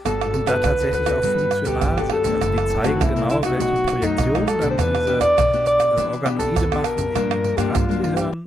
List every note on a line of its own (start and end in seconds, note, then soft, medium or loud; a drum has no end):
0.05 0.43 G1 medium
0.05 0.61 G3 medium
0.05 0.44 B3 medium
0.05 0.45 F#4 medium
0.05 0.47 A4 medium
0.05 0.45 A4 medium
0.05 pandeiro medium
0.05 tamborim medium
0.05 shaker medium
0.05 surdo soft
0.21 pandeiro soft
0.21 tamborim medium
0.21 shaker soft
0.34 pandeiro medium
0.47 0.60 G1 medium
0.47 0.73 B3 medium
0.47 0.73 F#4 medium
0.47 0.73 A4 medium
0.47 0.90 B4 medium
0.47 pandeiro medium
0.47 tamborim medium
0.47 shaker medium
0.64 1.14 D2 medium
0.64 1.20 D3 soft
0.64 pandeiro medium
0.64 tamborim medium
0.64 shaker medium
0.64 surdo medium
0.80 1.04 B3 medium
0.80 1.05 F#4 medium
0.80 1.05 A4 medium
0.80 pandeiro soft
0.80 shaker soft
0.93 1.69 B4 medium
0.93 pandeiro medium
0.93 shaker medium
1.06 1.17 B3 medium
1.06 1.17 F#4 medium
1.06 1.18 A4 medium
1.06 pandeiro medium
1.06 tamborim medium
1.06 shaker medium
1.06 surdo soft
1.22 1.60 G2 medium
1.22 1.80 G3 medium
1.22 1.51 B3 medium
1.22 1.51 F#4 soft
1.22 1.51 A4 medium
1.22 pandeiro medium
1.22 shaker medium
1.22 surdo medium
1.38 pandeiro soft
1.38 shaker soft
1.51 pandeiro medium
1.51 tamborim medium
1.65 1.78 D2 medium
1.65 1.91 B3 medium
1.65 1.92 F#4 medium
1.65 2.14 G4 medium
1.65 1.92 A4 medium
1.65 pandeiro medium
1.65 shaker medium
1.65 surdo soft
1.81 2.07 G1 medium
1.81 2.39 D3 soft
1.81 pandeiro medium
1.81 tamborim medium
1.81 shaker medium
1.81 surdo medium
1.98 2.23 B3 medium
1.98 2.23 F#4 medium
1.98 2.23 A4 medium
1.98 pandeiro soft
1.98 tamborim medium
1.98 shaker soft
1.98 surdo soft
2.10 2.87 A4 loud
2.10 pandeiro medium
2.10 tamborim medium
2.24 2.38 G1 medium
2.24 2.80 E3 medium
2.24 2.80 A3 medium
2.24 2.80 C4 medium
2.24 pandeiro medium
2.24 shaker medium
2.24 surdo soft
2.41 2.79 F#1 loud
2.41 2.98 F#2 medium
2.41 pandeiro medium
2.41 tamborim medium
2.41 shaker medium
2.41 surdo medium
2.58 pandeiro soft
2.58 tamborim medium
2.58 shaker soft
2.70 pandeiro medium
2.83 2.97 F#1 medium
2.83 3.09 E3 medium
2.83 3.10 A3 medium
2.83 3.10 C4 medium
2.83 3.03 F#4 medium
2.83 pandeiro medium
2.83 tamborim medium
2.83 shaker medium
3.00 3.50 C2 medium
3.00 3.56 F#2 medium
3.00 3.30 E4 medium
3.00 pandeiro medium
3.00 tamborim medium
3.00 shaker medium
3.00 surdo loud
3.16 3.40 E3 medium
3.16 3.41 A3 medium
3.16 3.41 C4 medium
3.16 pandeiro soft
3.16 shaker soft
3.30 3.37 E4 medium
3.30 pandeiro medium
3.30 shaker medium
3.42 3.98 F#3 medium
3.42 3.98 A3 medium
3.42 3.99 D#4 medium
3.42 3.59 F#4 medium
3.42 pandeiro medium
3.42 tamborim medium
3.42 shaker medium
3.42 surdo soft
3.60 3.97 B1 medium
3.60 4.16 B2 medium
3.60 4.05 F#4 medium
3.60 pandeiro medium
3.60 shaker medium
3.60 surdo medium
3.76 pandeiro soft
3.76 shaker soft
3.88 pandeiro medium
3.88 tamborim medium
3.88 shaker medium
4.01 4.15 F#2 medium
4.01 4.28 F#3 medium
4.01 4.28 A3 medium
4.01 4.28 D#4 medium
4.01 4.50 D#4 medium
4.01 pandeiro medium
4.01 shaker medium
4.01 surdo soft
4.18 4.44 B1 medium
4.18 4.75 F#2 medium
4.18 pandeiro medium
4.18 tamborim medium
4.18 shaker medium
4.18 surdo medium
4.35 4.59 F#3 medium
4.35 4.59 A3 medium
4.35 4.59 D#4 medium
4.35 pandeiro soft
4.35 tamborim medium
4.35 shaker soft
4.35 surdo soft
4.48 4.70 A4 medium
4.48 pandeiro medium
4.48 tamborim medium
4.48 shaker medium
4.60 4.75 B1 medium
4.60 5.05 B3 medium
4.60 5.06 D4 medium
4.60 5.06 G4 medium
4.60 pandeiro medium
4.60 shaker medium
4.60 surdo soft
4.70 4.81 C5 medium
4.78 5.15 E2 loud
4.78 5.34 E3 medium
4.78 5.21 B4 medium
4.78 pandeiro medium
4.78 tamborim medium
4.78 shaker medium
4.78 surdo medium
4.95 pandeiro soft
4.95 tamborim medium
4.95 shaker soft
5.07 5.35 B3 medium
5.07 5.35 D4 medium
5.07 5.35 G4 medium
5.07 pandeiro medium
5.20 5.33 E2 medium
5.20 5.63 D5 loud
5.20 pandeiro medium
5.20 tamborim medium
5.20 shaker medium
5.37 5.87 B1 medium
5.37 5.93 B2 medium
5.37 pandeiro medium
5.37 tamborim medium
5.37 shaker medium
5.37 surdo loud
5.53 5.92 B3 medium
5.53 5.92 D4 medium
5.53 5.93 G4 medium
5.53 pandeiro soft
5.53 shaker soft
5.66 6.10 D5 medium
5.66 pandeiro medium
5.66 shaker medium
5.80 pandeiro medium
5.80 tamborim medium
5.80 shaker medium
5.80 surdo soft
5.97 6.34 E3 medium
5.97 6.53 E3 medium
5.97 6.14 B3 medium
5.97 6.14 D4 medium
5.97 6.14 G4 medium
5.97 pandeiro medium
5.97 shaker medium
5.97 surdo medium
6.13 pandeiro soft
6.13 shaker soft
6.25 6.53 B3 medium
6.25 6.53 D4 soft
6.25 6.54 G4 medium
6.25 pandeiro medium
6.25 tamborim medium
6.39 6.52 B1 medium
6.39 6.87 A4 medium
6.39 pandeiro medium
6.39 shaker medium
6.39 surdo soft
6.56 6.81 E2 medium
6.56 7.12 B2 medium
6.56 pandeiro medium
6.56 tamborim medium
6.56 shaker medium
6.56 surdo medium
6.72 7.11 B3 medium
6.72 7.11 D4 medium
6.72 7.11 G4 medium
6.72 pandeiro soft
6.72 tamborim medium
6.72 shaker soft
6.72 surdo soft
6.84 7.58 A#4 medium
6.84 pandeiro medium
6.84 tamborim medium
6.84 shaker medium
6.84 surdo soft
6.97 7.11 F#2 medium
6.97 pandeiro medium
6.97 shaker medium
6.97 surdo soft
7.15 7.71 G2 medium
7.15 7.53 G2 loud
7.15 7.54 F3 medium
7.15 7.54 A#3 medium
7.15 7.55 D4 medium
7.15 pandeiro medium
7.15 tamborim medium
7.15 shaker medium
7.15 surdo soft
7.31 pandeiro soft
7.31 tamborim medium
7.31 shaker soft
7.44 pandeiro soft
7.57 7.70 G2 medium
7.57 7.83 F3 medium
7.57 7.83 A#3 medium
7.57 7.83 D4 medium
7.57 7.77 G4 medium
7.57 pandeiro medium
7.57 tamborim medium
7.57 shaker medium
7.74 8.24 G2 medium
7.74 8.30 D3 soft
7.74 8.02 F4 medium
7.74 pandeiro medium
7.74 tamborim medium
7.74 shaker medium
7.74 surdo loud
7.89 8.28 F3 medium
7.89 8.28 A#3 medium
7.89 8.29 D4 medium
7.89 pandeiro soft
7.89 shaker soft
8.03 8.15 F4 medium
8.03 pandeiro medium
8.16 8.31 G4 medium
8.16 pandeiro medium
8.16 tamborim medium
8.16 shaker medium
8.16 surdo soft